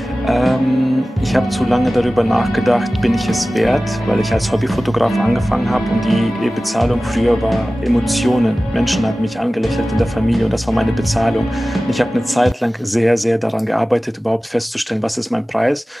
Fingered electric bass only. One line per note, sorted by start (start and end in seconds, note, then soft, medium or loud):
0.11 0.40 B1 medium
1.17 2.39 G1 loud
2.43 2.55 F#1 medium
2.93 3.22 G1 medium
3.64 4.96 A1 loud
5.25 5.38 A1 medium
5.76 6.04 G1 medium
6.81 8.03 B1 loud
8.08 8.20 A1 medium
8.58 8.87 B1 medium
9.64 10.86 B1 loud
10.90 11.02 A1 loud
11.40 11.69 B1 medium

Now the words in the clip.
Ähm, ich habe zu lange darüber nachgedacht, bin ich es wert, weil ich als Hobbyfotograf angefangen habe und die äh, Bezahlung früher war Emotionen. Menschen haben mich angelächelt in der Familie und das war meine Bezahlung. Und ich habe eine Zeit lang sehr, sehr daran gearbeitet, überhaupt festzustellen, was ist mein Preis